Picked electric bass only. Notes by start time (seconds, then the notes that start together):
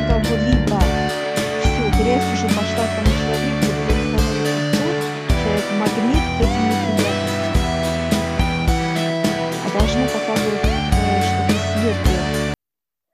Already playing: D2
0.53 D2
0.81 D2
1.65 D2
1.93 F#2
3.06 D2
3.89 D2
4.18 D3
5.30 E2
6.14 E2
6.42 G2
7.55 E2
8.39 E2
8.68 E3
9.80 D2
10.64 D2
10.92 F#2
12.06 D2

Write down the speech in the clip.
кого-либо, все, грязь уже пошла тому человеку, и он становится тот человек-магнит к этим неприятностям а должно показывать, э, чтобы свет был,